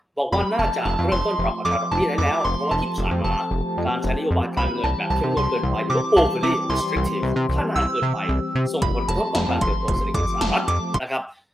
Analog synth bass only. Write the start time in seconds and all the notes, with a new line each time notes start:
0.32 F1
0.59 F1
0.86 F1
0.99 F2
1.12 F1
1.39 F1
1.65 F2
1.92 F1
2.18 F2
2.45 F1
2.71 F1
2.98 F1
3.11 F2
3.24 F1
3.51 F1
3.78 F2
4.04 F1
4.31 F2
4.57 C2
4.84 C2
5.10 C2
5.23 C3
5.37 C2
5.63 C2
5.90 C3
6.16 C2
6.43 C3
6.69 C2
6.96 C2
7.23 C2
7.36 C3
7.49 C2
7.76 C2
8.02 C3
8.29 C2
8.55 C3
8.82 F1
9.08 F1
9.35 F1
9.48 F2
9.61 F1
9.88 F1
10.14 F2
10.41 F1
10.68 F2
10.94 F1